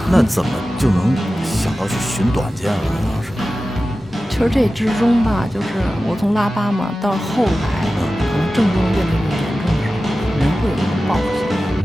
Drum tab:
CC |--------|x-------|--------|--------|
HH |o-o-o-o-|o-o-o-o-|o-o-o-o-|o-o-o-o-|
SD |--o---oo|--o---o-|--o---o-|--o---o-|
BD |o---o---|o---o--o|o---o--o|o---o--o|

CC |--------|x-x-x-x-|x-x-x-x-|x-x-x-x-|
HH |--------|--------|--------|--------|
SD |------oo|o-o-o-o-|o-o-o-o-|o-o-o-o-|
BD |--------|oo--o--o|oo--o--o|oo--o--o|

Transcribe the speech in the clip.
那怎么就能想到去寻短见了呢？当时，其实这之中吧，就是我从拉巴嘛，到后来，嗯可能症状越来越严重的时候，人会有一种报复心理。